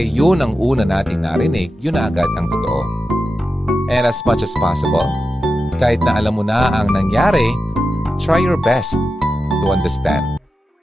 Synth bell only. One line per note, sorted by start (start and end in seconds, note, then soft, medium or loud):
2.23 2.35 D6 loud
2.52 2.64 C6 medium
2.67 2.78 B5 medium
3.10 3.22 C6 medium
3.68 3.80 C#6 medium
3.97 4.39 A5 medium
4.56 4.68 B5 loud
4.85 4.97 A5 medium
5.00 5.11 G5 medium
5.43 5.55 A5 medium
6.01 6.13 B5 medium
6.89 7.01 D6 loud
7.18 7.30 C6 medium
7.34 7.44 B5 medium
7.76 7.88 C6 medium
8.35 8.47 C#6 medium
8.63 9.05 A5 medium
9.22 9.34 B5 loud
9.51 9.63 A5 medium
9.66 9.77 G5 medium
10.09 10.21 A5 medium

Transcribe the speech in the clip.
yun ang una nating narinig, yun na agad ang totoo. And as much as possible, kahit na alam mo na ang nangyari, try your best to understand.